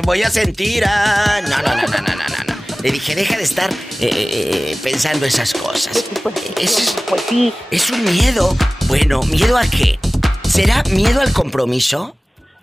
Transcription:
<<
  \new Staff \with { instrumentName = "Analog synth bass" } { \clef bass \time 4/4 \tempo 4 = 147 r8 f,,16 f,,16 r8 f,,16 f,16 r16 f,,16 c,16 f,,16 r8 a,,16 a,,16 | r8 ees,,16 ees,,16 r8 ees,,16 ees,,16 r16 bes,,16 bes,,16 bes,,16 r8 ees,,16 ees,,16 | r8 ees,,16 ees,,16 r8 ees,,16 ees,16 r16 ees,,16 bes,,16 ees,,16 r8 g,,16 g,,16 | r8 ees,,16 ees,,16 r8 ees,,16 ees,,16 r16 bes,,16 bes,,16 bes,,16 r8 ees,,16 ees,,16 |
r8 ees,,16 ees,,16 r8 ees,,16 ees,16 r2 | r8 f,,16 f,,16 r8 f,,16 f,,16 r16 ees,,16 ees,,16 ees,,16 r8 f,,16 f,,16 | r8 f,,16 f,,16 r8 f,,16 f,16 r16 ees,,16 f,,16 ees,,16 r8 f,,16 f,,16 | }
  \new DrumStaff \with { instrumentName = "Drums" } \drummode { \time 4/4 <hh bd>8 hho16 hh16 <hh bd>16 hh16 hho16 hh16 <hh bd>8 hho16 hh16 <hh bd>8 hho16 hh16 | <hh bd sn>8 hho16 hh16 <hh bd sn>16 hh16 hho16 hh16 <hh bd sn>8 hho16 hh16 <hh bd sn>8 hho16 hh16 | <hh bd sn>8 hho16 hh16 <hh bd sn>16 hh16 hho16 hh16 <hh bd sn>8 hho16 hh16 <hh bd sn>8 hho16 hh16 | <hh bd sn>8 <hho sn>16 hh16 <hh bd sn>16 hh16 <hho sn>16 hh16 <hh bd sn>8 <hho sn>16 hh16 <hh bd sn>8 <hho sn>16 hh16 |
<hh bd sn>16 <hh sn>16 <hho sn>16 <hh sn>16 <hh bd sn>16 <hh sn>16 <hho sn>16 <hh sn>16 r4 \tuplet 3/2 { sn8 sn8 sn8 } | <cymc hh bd>8 hho16 hh16 <hc hh bd>16 hh16 hho16 hh16 <hh bd>8 hho16 hh16 <hc hh bd>8 hho16 hh16 | <hh bd>8 hho16 hh16 <hc hh bd>16 hh16 hho16 hh16 <hh bd>8 hho16 hh16 <hc hh bd>8 hho16 hh16 | }
>>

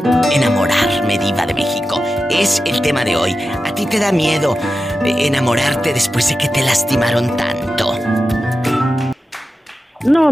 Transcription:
\new Staff \with { instrumentName = "Steel-string acoustic guitar" } { \time 12/8 \key g \major \tempo 4. = 53 << { b16 d'16 b8 f'4 d'8 f'8 d'8 b8 f'4 d'8 f'8 | d'8 b8 f'4 d'8 f'8 d'8 b8 f'2 | } \\ { g,4. g,4. g,4. g,4. | g,4. g,4. g,4. a,8 b,8 c8 | } >> }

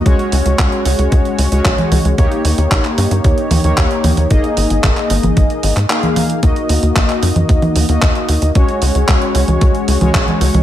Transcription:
<<
  \new Staff \with { instrumentName = "Analog polysynth" } { \time 4/4 \key ees \minor \tempo 4 = 113 <aes des' ges' des''>2~ <aes des' ges' des''>8. <aes des' ges' des''>4~ <aes des' ges' des''>16 | <bes ees' g' des''>2~ <bes ees' g' des''>8. <bes ees' g' des''>4~ <bes ees' g' des''>16 | <bes ees' aes' ees''>2~ <bes ees' aes' ees''>8. r16 <bes ees' aes' f''>4 | <bes ees' ges' ees''>2~ <bes ees' ges' ees''>8. <bes ees' ges' ees''>4~ <bes ees' ges' ees''>16 |
<aes des' ges' des''>2~ <aes des' ges' des''>8. <aes des' ges' des''>4~ <aes des' ges' des''>16 | }
  \new Staff \with { instrumentName = "Analog synth bass" } { \clef bass \time 4/4 \key ees \minor des,16 r16 des,16 des,16 des,16 r16 des,16 des,16 des,16 r16 des,16 des,16 ces,16 r16 des,16 des,16 | ees,16 r16 ees,16 ees,16 bes,,16 r16 g,16 g,16 ees,16 r16 ees,16 ees,16 ees,16 r16 ees,16 ees,16 | aes,,16 r16 aes,,16 aes,,16 aes,,16 r16 aes,,16 aes,,16 aes,,16 r16 aes,,16 aes,16 r4 | ees,16 r16 ees,16 ees,16 bes,,16 r16 ges,16 ges,16 ees,16 r16 ees,16 ees,16 ees,16 r16 ees,16 ees,16 |
des,16 r16 des,16 des,16 des,16 r16 des,16 des,16 des,16 r16 des,16 des,16 ces,16 r16 des,16 des,16 | }
  \new DrumStaff \with { instrumentName = "Drums" } \drummode { \time 4/4 <hh bd>16 hh16 hho16 hh16 <hc hh bd>16 hh16 hho16 hh16 <hh bd>16 hh16 hho16 hh16 <hc hh bd>16 <cgho hh>16 <cgho hho>16 hh16 | <hh bd>16 hh16 hho16 hh16 <hc hh bd>16 <hc hh>16 hho16 hh16 <hh bd>16 hh16 <cgho hho>16 hh16 <hc hh bd>16 hh16 <cgho hho>16 hh16 | <hh bd>16 hh16 hho16 hh16 <hc hh bd>16 <hc hh>16 hho16 <cgho hh>16 <hh bd>16 hh16 hho16 <hc hh>16 <hc hh>16 <cgho hh>16 <cgho hho>16 hh16 | <hh bd>16 hh16 hho16 hh16 <hc hh bd>16 <hc hh>16 hho16 <cgho hh>16 <hh bd>16 <cgho hh>16 hho16 hh16 <hc hh bd>16 hh16 hho16 hh16 |
<hh bd>16 hh16 hho16 hh16 <hc hh bd>16 hh16 hho16 <cgho hh>16 <hh bd>16 hh16 hho16 <cgho hh>16 <hc hh bd>16 <cgho hh>16 hho16 <cgho hh>16 | }
>>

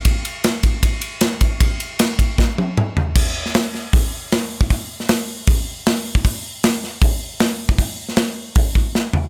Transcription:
\new DrumStaff \with { instrumentName = "Drums" } \drummode { \time 4/4 \tempo 4 = 155 <bd cymr>8 cymr8 <cymr sn>8 <bd cymr>8 <bd cymr>8 cymr8 <cymr sn>8 <bd cymr>8 | <bd cymr>8 cymr8 <cymr sn>8 <bd cymr>8 <bd sn>8 tommh8 toml8 tomfh8 | <cymc bd>8. sn16 <hho sn>8 sn8 <hho bd>4 <hho sn>8. bd16 | <hho bd>8. sn16 <hho sn>4 <hho bd>4 <hho sn>8. bd16 |
<hho bd>4 <hho sn>8 sn8 <hho bd>4 <hho sn>8. bd16 | <hho bd>8. sn16 <hho sn>4 <hho bd>8 bd8 sn8 tomfh8 | }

